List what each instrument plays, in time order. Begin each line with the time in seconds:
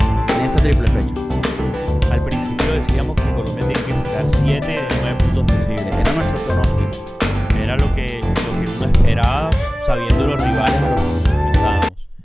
Already playing: harmonium F3 E4 G4 A4, analog synth lead C6
0.00 analog synth bass A1, clean electric guitar E3 A3 C4 G4, tine electric piano A5, kick, closed hi-hat
0.15 clean electric guitar E3 A3 C4 A4
0.29 tine electric piano C4 E4 G4 A4 G5, muted clean electric guitar stroke, snare, clap, closed hi-hat
0.43 clean electric guitar E3 A3 C4 G4
0.58 analog synth bass B1, clean electric guitar E3 A3 C4 G4, tine electric piano E5, kick, open hi-hat
0.72 kick
0.86 analog synth bass C2, harmonium B2 G3 D4 E4, tine electric piano E3 B3 D4, clean electric guitar E3 B3 D4 G4, kick, closed hi-hat
1.01 muted clean electric guitar stroke, closed hi-hat
1.15 tine electric piano G4, muted clean electric guitar stroke, closed hi-hat
1.30 analog synth bass C2, clean electric guitar E3 B3 D4 A4, closed hi-hat
1.44 snare, clap, closed hi-hat
1.58 analog synth bass C2, clean electric guitar E3 B3 D4 G4, tine electric piano A4
1.73 clean electric guitar E3 B3 D4 G4, tine electric piano B4, open hi-hat
1.88 analog synth bass D2, closed hi-hat
2.02 analog synth bass D2, tine electric piano C5, muted clean electric guitar stroke, kick, closed hi-hat
2.17 muted clean electric guitar stroke, closed hi-hat
2.30 tine electric piano E3 B3 D4, clean electric guitar E3 B3 D4 G4, closed hi-hat
2.45 clean electric guitar E3 B3 D4 A4, closed hi-hat
2.59 analog synth bass B1, snare, clap, closed hi-hat
2.74 clean electric guitar E3 B3 D4 G4, closed hi-hat
2.88 analog synth bass B1, clean electric guitar E3 B3 D4 G4, kick, open hi-hat
3.03 muted clean electric guitar stroke, closed hi-hat
3.17 analog synth bass C2, clean electric guitar E3 B3 D4 G4, tine electric piano C5, kick, closed hi-hat
3.31 muted clean electric guitar stroke
3.45 tine electric piano B2 E3 D4, muted clean electric guitar stroke, closed hi-hat
3.60 analog synth bass C2, clean electric guitar E3 B3 D4 A4, tine electric piano B4, closed hi-hat
3.75 snare, clap, closed hi-hat
3.89 analog synth bass C2, clean electric guitar E3 B3 D4 G4, closed hi-hat
4.04 clean electric guitar E3 B3 D4 G4, tine electric piano B4, open hi-hat
4.19 analog synth bass D2, closed hi-hat
4.33 analog synth bass D2, tine electric piano E3 B3 D4 C5, muted clean electric guitar stroke, kick, closed hi-hat
4.47 tine electric piano E5, muted clean electric guitar stroke, closed hi-hat
4.62 clean electric guitar E3 B3 D4 G4, tine electric piano D5, closed hi-hat
4.76 clean electric guitar E3 B3 D4 A4, tine electric piano C5, closed hi-hat
4.90 analog synth bass C2, muted clean electric guitar stroke, snare, clap, closed hi-hat
5.05 clean electric guitar E3 B3 D4 G4, closed hi-hat
5.19 analog synth bass F1, clean electric guitar E3 A3 C4 G4, harmonium F3 G4 A4, kick, open hi-hat
5.34 muted clean electric guitar stroke, closed hi-hat
5.48 clean electric guitar E3 A3 C4 G4, tine electric piano G3 A3 E4 D5, kick, closed hi-hat
5.63 muted clean electric guitar stroke
5.77 tine electric piano E5, muted clean electric guitar stroke, closed hi-hat
5.91 analog synth bass F1, clean electric guitar E3 A3 C4 A4, tine electric piano F5, closed hi-hat
6.06 tine electric piano E5, snare, clap, closed hi-hat
6.20 analog synth bass F1, clean electric guitar E3 A3 C4 G4, tine electric piano C5, closed hi-hat
6.35 clean electric guitar E3 A3 C4 G4, tine electric piano A4, open hi-hat
6.49 analog synth bass F1, tine electric piano C5, closed hi-hat
6.63 analog synth bass G1, muted clean electric guitar stroke, kick, closed hi-hat
6.77 clean electric guitar E3 A3 C4 G4
6.92 muted clean electric guitar stroke, closed hi-hat
7.06 muted clean electric guitar stroke, closed hi-hat
7.21 analog synth bass G1, muted clean electric guitar stroke, snare, clap, closed hi-hat
7.35 clean electric guitar E3 A3 C4 G4, closed hi-hat
7.49 analog synth bass G1, clean electric guitar E3 A3 C4 G4, tine electric piano G3 A3 E4, kick, open hi-hat
7.64 muted clean electric guitar stroke, closed hi-hat
7.78 analog synth bass F1, clean electric guitar E3 A3 C4 G4, kick, closed hi-hat
7.93 muted clean electric guitar stroke
8.07 muted clean electric guitar stroke, closed hi-hat
8.22 analog synth bass F1, clean electric guitar E3 A3 C4 A4, closed hi-hat
8.36 snare, clap, closed hi-hat
8.50 analog synth bass F1, clean electric guitar E3 A3 C4 G4, closed hi-hat
8.65 clean electric guitar E3 A3 C4 G4, open hi-hat
8.80 analog synth bass G1, muted clean electric guitar stroke, closed hi-hat
8.94 analog synth bass G1, muted clean electric guitar stroke, kick, closed hi-hat
9.08 muted clean electric guitar stroke
9.23 clean electric guitar E3 A3 C4 G4, kick, closed hi-hat
9.38 clean electric guitar E3 A3 C4 A4, closed hi-hat
9.52 analog synth lead D5, kick, crash
9.94 analog synth lead C5
10.09 analog synth bass C2, harmonium C3 B3 D4 E4, clean electric guitar E3 B3 D4 G4, tine electric piano D4 E4 G4 B4, analog synth lead E5, kick, closed hi-hat
10.24 muted clean electric guitar stroke
10.39 analog synth bass C2, analog synth lead G5, muted clean electric guitar stroke, closed hi-hat
10.53 clean electric guitar E3 B3 D4 A4
10.67 analog synth bass D2, snare, clap, closed hi-hat
10.82 clean electric guitar E3 B3 D4 G4, tine electric piano D4 E4 G4 B4
10.96 analog synth bass E2, clean electric guitar E3 B3 D4 G4, open hi-hat
11.10 muted clean electric guitar stroke
11.25 analog synth bass D2, analog synth lead A5, muted clean electric guitar stroke, kick, closed hi-hat
11.40 muted clean electric guitar stroke
11.54 analog synth bass E2, clean electric guitar E3 B3 D4 G4, tine electric piano D4 E4 G4 B4, kick, closed hi-hat
11.68 clean electric guitar E3 B3 D4 A4
11.83 muted clean electric guitar stroke, snare, clap, closed hi-hat